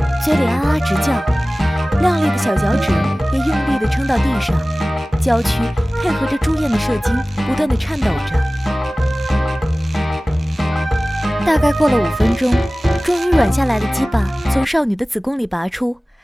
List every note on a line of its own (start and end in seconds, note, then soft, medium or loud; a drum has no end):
0.00 0.25 C2 medium
0.00 0.46 F5 medium
0.00 0.45 G#5 medium
0.00 low conga medium
0.00 long guiro medium
0.31 0.58 F2 medium
0.31 0.54 F4 medium
0.31 0.55 G#4 medium
0.31 0.55 C5 medium
0.31 bombo rim medium
0.31 cowbell medium
0.31 high conga medium
0.31 low timbale medium
0.31 short guiro medium
0.48 bombo rim medium
0.48 short guiro medium
0.63 1.15 D#2 medium
0.63 0.73 A#4 medium
0.63 0.71 D#5 medium
0.63 bombo low medium
0.63 bombo rim medium
0.63 cowbell loud
0.63 long guiro medium
0.80 1.11 D5 medium
0.80 1.10 F5 loud
0.95 1.19 D#4 medium
0.95 1.19 G4 medium
0.95 1.19 A#4 medium
0.95 bombo rim medium
0.95 cowbell medium
0.95 high conga medium
0.95 short guiro medium
1.11 1.28 D#5 medium
1.11 1.27 G5 medium
1.11 bombo rim medium
1.11 short guiro medium
1.27 1.54 A#1 medium
1.27 1.45 G5 medium
1.27 1.44 A#5 medium
1.27 bombo low medium
1.27 bombo rim medium
1.27 cowbell medium
1.27 low conga medium
1.27 long guiro medium
1.45 1.61 G#5 medium
1.45 1.61 C6 medium
1.59 1.86 D#2 medium
1.59 1.83 D#4 medium
1.59 1.83 G4 medium
1.59 1.83 A#4 medium
1.59 1.76 G5 medium
1.59 1.75 A#5 medium
1.59 bombo low medium
1.59 bombo rim medium
1.59 cowbell medium
1.59 high conga medium
1.59 short guiro medium
1.76 1.93 C5 medium
1.76 1.94 D#5 medium
1.76 bombo rim medium
1.76 short guiro medium
1.92 2.44 G2 medium
1.92 2.09 D5 medium
1.92 2.08 F5 medium
1.92 bombo low medium
1.92 bombo rim medium
1.92 cowbell loud
1.92 low conga medium
1.92 long guiro medium
2.10 2.25 D#5 medium
2.10 2.24 G5 medium
2.24 2.47 D4 medium
2.24 2.47 G4 medium
2.24 2.47 B4 medium
2.24 2.40 D5 medium
2.24 2.39 F5 medium
2.24 bombo rim medium
2.24 cowbell medium
2.24 high conga medium
2.24 short guiro medium
2.40 3.01 D#5 medium
2.40 3.00 G5 medium
2.40 bombo rim medium
2.40 high conga medium
2.40 short guiro medium
2.56 2.82 D2 medium
2.56 bombo low medium
2.56 bombo rim medium
2.56 cowbell medium
2.56 low conga medium
2.56 long guiro medium
2.72 high conga medium
2.72 high timbale loud
2.88 3.14 G2 medium
2.88 3.12 D4 medium
2.88 3.12 G4 medium
2.88 3.12 D5 loud
2.88 bombo low medium
2.88 bombo rim medium
2.88 cowbell medium
2.88 low timbale medium
2.88 short guiro medium
2.94 low conga medium
3.04 bombo rim medium
3.04 low conga medium
3.04 low timbale medium
3.04 short guiro medium
3.20 3.72 C2 medium
3.20 3.36 D#5 medium
3.20 bombo low medium
3.20 bombo rim medium
3.20 cowbell medium
3.20 long guiro medium
3.38 3.53 F5 medium
3.49 3.75 D#4 medium
3.49 3.51 F#5 medium
3.49 bombo rim medium
3.49 cowbell medium
3.53 3.75 G4 medium
3.53 3.76 C5 medium
3.53 4.15 G5 loud
3.53 high conga medium
3.53 short guiro medium
3.68 bombo rim medium
3.68 high conga medium
3.68 short guiro medium
3.84 4.10 C2 medium
3.84 bombo low medium
3.84 bombo rim medium
3.84 cowbell medium
3.84 low conga medium
3.84 long guiro medium
4.16 4.42 C2 medium
4.16 4.40 D#4 medium
4.16 4.40 G4 medium
4.16 4.40 C5 medium
4.16 4.33 A#5 medium
4.16 bombo low medium
4.16 bombo rim medium
4.16 cowbell medium
4.16 high conga medium
4.16 low timbale medium
4.16 short guiro medium
4.33 4.49 F5 medium
4.33 bombo rim medium
4.33 short guiro medium
4.48 5.00 D#2 loud
4.48 4.62 D#5 medium
4.48 bombo low medium
4.48 bombo rim medium
4.48 cowbell loud
4.48 low conga medium
4.48 long guiro medium
4.60 4.62 D5 medium
4.64 4.96 D#5 medium
4.80 5.03 D#4 medium
4.80 5.04 G4 medium
4.80 5.04 A#4 medium
4.80 bombo rim medium
4.80 cowbell medium
4.80 high conga medium
4.80 short guiro medium
4.97 bombo rim medium
4.97 short guiro medium
5.13 5.39 D#2 medium
5.13 bombo low medium
5.13 bombo rim medium
5.13 cowbell medium
5.13 low conga medium
5.13 long guiro medium
5.44 5.71 A#1 medium
5.44 5.67 D#4 medium
5.44 5.68 G4 medium
5.44 5.68 A#4 medium
5.44 bombo low medium
5.44 bombo rim medium
5.44 cowbell medium
5.44 high conga medium
5.44 low conga medium
5.44 short guiro medium
5.61 bombo rim medium
5.61 short guiro medium
5.77 6.29 G#1 loud
5.77 bombo low medium
5.77 bombo rim medium
5.77 cowbell loud
5.77 long guiro medium
5.92 6.24 A#4 loud
6.09 6.32 D#4 medium
6.09 6.32 G#4 medium
6.09 6.32 C5 medium
6.09 bombo rim medium
6.09 cowbell medium
6.09 high conga medium
6.09 short guiro medium
6.25 6.41 C5 medium
6.25 bombo rim medium
6.25 short guiro medium
6.41 6.67 G#1 medium
6.41 6.58 D#5 medium
6.41 bombo low medium
6.41 bombo rim medium
6.41 cowbell medium
6.41 low conga medium
6.41 long guiro medium
6.57 6.73 F5 medium
6.73 7.00 G#1 medium
6.73 6.96 D#4 medium
6.73 6.96 G#4 medium
6.73 6.96 C5 medium
6.73 7.05 G#5 medium
6.73 bombo rim medium
6.73 cowbell medium
6.73 high conga medium
6.73 short guiro medium
6.89 bombo rim medium
6.89 short guiro medium
7.04 7.57 G1 medium
7.04 7.20 B4 medium
7.04 7.21 G5 loud
7.04 bombo low medium
7.04 bombo rim medium
7.04 cowbell loud
7.04 long guiro medium
7.37 7.61 D4 medium
7.37 7.61 G4 medium
7.37 7.61 B4 medium
7.37 bombo rim medium
7.37 cowbell medium
7.37 high conga medium
7.37 short guiro medium
7.53 bombo rim medium
7.53 high conga medium
7.53 short guiro medium
7.70 7.96 G1 medium
7.70 bombo low medium
7.70 bombo rim medium
7.70 cowbell medium
7.70 low conga medium
7.70 long guiro medium
8.02 8.28 G1 medium
8.02 8.25 D4 medium
8.02 8.25 G4 medium
8.02 8.25 B4 medium
8.02 bombo low medium
8.02 bombo rim medium
8.02 cowbell medium
8.02 high conga medium
8.02 low conga medium
8.02 low timbale medium
8.02 short guiro medium
8.14 8.17 F#5 medium
8.14 bombo rim medium
8.14 short guiro medium
8.19 8.66 G5 loud
8.34 8.86 C2 loud
8.34 bombo low medium
8.34 bombo rim medium
8.34 cowbell loud
8.34 long guiro medium
8.66 8.89 D#4 medium
8.66 8.89 G4 medium
8.66 8.89 C5 medium
8.66 8.82 D#5 medium
8.66 bombo rim medium
8.66 cowbell medium
8.66 high conga medium
8.66 short guiro medium
8.82 8.97 C5 medium
8.82 bombo rim medium
8.82 short guiro medium
8.97 9.24 C2 medium
8.97 9.61 C5 loud
8.97 bombo low medium
8.97 bombo rim medium
8.97 cowbell medium
8.97 low conga medium
8.97 long guiro medium
9.29 9.56 C2 medium
9.29 9.53 D#4 medium
9.29 9.53 G4 medium
9.29 9.53 C5 medium
9.29 bombo low medium
9.29 bombo rim medium
9.29 cowbell medium
9.29 high conga medium
9.29 low timbale medium
9.29 short guiro medium
9.46 bombo rim medium
9.46 short guiro medium
9.62 10.14 D#2 loud
9.62 bombo low medium
9.62 bombo rim medium
9.62 cowbell loud
9.62 long guiro medium
9.94 10.17 D#4 medium
9.94 10.18 G4 medium
9.94 10.18 A#4 medium
9.94 bombo rim medium
9.94 cowbell medium
9.94 high conga medium
9.94 short guiro medium
10.10 bombo rim medium
10.10 short guiro medium
10.27 10.53 D#2 medium
10.27 bombo low medium
10.27 bombo rim medium
10.27 cowbell medium
10.27 low conga medium
10.27 long guiro medium
10.59 10.85 D#2 medium
10.59 10.82 D#4 medium
10.59 10.82 G4 medium
10.59 10.82 C5 medium
10.59 bombo rim medium
10.59 cowbell medium
10.59 high conga medium
10.59 low timbale medium
10.59 short guiro medium
10.72 10.74 F#5 medium
10.72 bombo rim medium
10.76 11.23 G5 loud
10.76 short guiro medium
10.91 11.43 G#1 loud
10.91 bombo low medium
10.91 bombo rim medium
10.91 cowbell loud
10.91 long guiro medium
11.22 11.46 D#4 medium
11.22 11.46 G#4 medium
11.22 11.47 C5 medium
11.22 11.40 D#5 medium
11.22 bombo rim medium
11.22 cowbell medium
11.22 high conga medium
11.22 short guiro medium
11.39 11.56 C5 medium
11.39 bombo rim medium
11.39 high conga medium
11.39 short guiro medium
11.55 11.82 G#1 medium
11.55 12.19 D#5 loud
11.55 bombo low medium
11.55 bombo rim medium
11.55 cowbell medium
11.55 low conga medium
11.55 long guiro medium
11.87 12.14 G#1 medium
11.87 12.10 D#4 medium
11.87 12.11 G#4 medium
11.87 12.11 C5 medium
11.87 bombo rim medium
11.87 cowbell medium
11.87 high conga medium
11.87 low timbale medium
11.87 short guiro medium
12.04 bombo rim medium
12.04 short guiro medium
12.20 12.32 G1 medium
12.20 12.31 F4 loud
12.20 12.31 G4 loud
12.20 12.30 B4 medium
12.20 bombo low loud
12.20 low conga medium
12.20 high timbale loud
12.20 long guiro loud
12.52 12.64 G1 loud
12.52 12.63 F4 loud
12.52 12.63 G4 loud
12.52 12.63 B4 medium
12.52 bombo low loud
12.52 low conga loud
12.52 high timbale loud
12.52 long guiro medium
12.69 12.84 B5 loud
12.84 12.96 G1 medium
12.84 12.95 F4 loud
12.84 12.95 G4 medium
12.84 12.95 B4 medium
12.84 13.01 G5 medium
12.84 bombo low medium
12.84 low conga loud
12.84 high timbale loud
12.84 long guiro loud
13.01 13.16 B5 medium
13.17 13.31 G5 medium
13.32 13.45 G1 loud
13.32 13.50 A#3 medium
13.32 13.43 F4 medium
13.32 13.43 G4 medium
13.32 13.43 B4 loud
13.32 13.48 G5 medium
13.32 bombo low loud
13.32 low conga loud
13.32 high timbale loud
13.32 long guiro loud
13.48 14.00 C2 medium
13.48 13.64 C4 medium
13.48 bombo low medium
13.48 bombo rim medium
13.48 long guiro medium
13.65 13.81 G4 medium
13.80 14.04 C4 medium
13.80 14.04 D#4 medium
13.80 14.04 G4 medium
13.80 13.97 G4 medium
13.80 bombo rim medium
13.80 high conga medium
13.80 short guiro medium
13.97 14.13 F4 medium
13.97 bombo rim medium
13.97 high conga medium
13.97 short guiro medium
14.13 14.39 C2 medium
14.13 14.59 F4 medium
14.13 bombo low medium
14.13 bombo rim medium
14.13 long guiro medium
14.45 14.65 C2 medium
14.45 14.65 C4 medium
14.45 14.65 D#4 medium
14.45 14.65 G4 medium
14.45 bombo low medium
14.45 bombo rim medium
14.45 high conga medium
14.45 short guiro medium
14.61 bombo rim medium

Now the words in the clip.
嘴里啊啊直叫，亮丽的小脚趾也用力的撑到地上，娇躯配合着朱燕的射精，不断的颤抖着。大概过了五分钟，终于软下来的鸡巴从少女的子宫里拔出，